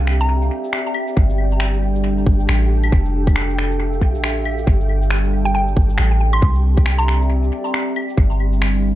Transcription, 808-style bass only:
Already playing: C2
1.17 G1
2.27 G1
2.49 A1
2.93 F1
4.02 C2
4.15 A1
4.67 G1
5.77 G1
5.99 A1
6.42 C2
8.18 G1

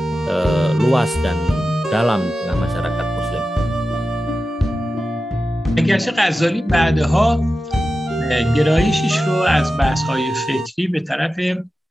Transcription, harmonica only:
Already playing: A#4
0.46 A#4
0.80 A#4
1.51 D#5
1.84 C#5
2.54 C#5
2.65 D5
7.72 G5
8.09 F5
8.77 G5
9.11 F5
9.61 D#5
9.82 A#5

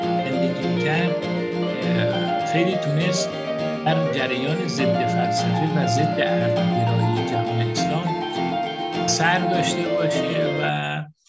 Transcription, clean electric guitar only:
Already playing: F5
0.19 C5
0.33 D5
0.48 C5
0.77 A#4
1.07 D5
1.22 C5
1.36 A#4
1.62 D5
1.67 C5
1.81 D5
1.98 D5
2.13 G5
2.28 F5
2.56 C#5
2.72 D#5
3.02 C#5
3.18 D#5
3.47 D#5
3.91 C#5
4.06 C5
4.48 A#4
4.81 D5
4.95 F5
5.39 G5
5.54 G#5
5.83 F5
6.13 D5
6.41 D5
6.57 G5
6.72 F5
6.87 A#5
7.02 A5
7.17 G5
7.32 F5
7.47 G5
7.77 F5
8.07 A5
8.22 G5
8.52 F5
8.66 G5
8.96 F5
9.26 G5
9.42 F5
9.71 C5
9.86 D5
10.16 D#5
10.32 D5
10.46 C5

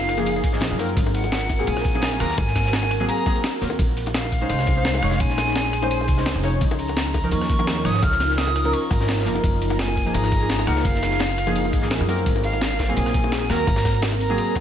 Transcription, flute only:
Already playing: F5
1.14 F#5
1.67 G#5
2.20 A#5
2.38 G#5
3.09 A#5
4.14 F5
5.20 G#5
6.79 A#5
7.32 C#6
7.85 D#6
8.03 F6
8.38 D#6
8.73 C#6
8.91 A#5
9.72 A#5
9.79 G#5
10.14 A#5
10.67 F#5
10.85 F5
12.44 F5
12.97 G#5
13.50 A#5
14.20 A#5

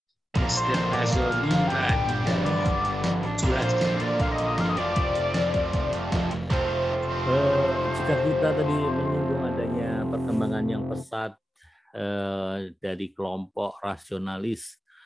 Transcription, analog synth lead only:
0.57 C5
0.93 D5
1.11 F5
1.68 G5
1.86 G5
2.26 D5
2.45 D5
3.64 C5
4.02 D5
4.21 F5
4.32 D#5
4.60 F5
4.69 D#5
4.78 D5
6.52 C5

